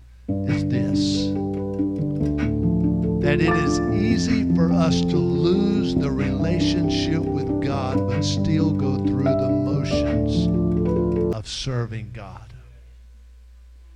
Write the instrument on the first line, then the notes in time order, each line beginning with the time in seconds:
felt piano
0.28 G2
0.49 D3
0.73 G3
0.93 D4
1.14 B4
1.35 G4
1.57 B4
1.79 D4
1.98 D3
2.20 D2
2.42 A2
2.63 F3
2.83 D4
3.03 A4
3.23 F4
3.45 A4 F5 D6
3.51 A6
3.66 D4
3.88 A2
4.09 F2
4.30 C3
4.50 F3
4.70 C4
4.90 A4
5.13 F4
5.35 A4
5.55 C4
5.76 C3
5.96 C2
6.18 G2
6.39 E3
6.60 D4
6.84 G4
7.05 E4
7.26 G4
7.49 D4
7.72 G2
7.92 G2 B4
8.16 D3
8.37 G3
8.60 D4
8.82 G4
9.04 D4
9.26 G4 E5
9.49 D4
9.71 D3
9.91 D2 D5
10.13 A2
10.34 F3
10.54 F4
10.77 A4
10.85 B4
10.96 F4
11.16 A4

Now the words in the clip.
is this that it is easy for us to lose the relationship with God but still go through the motions of serving God.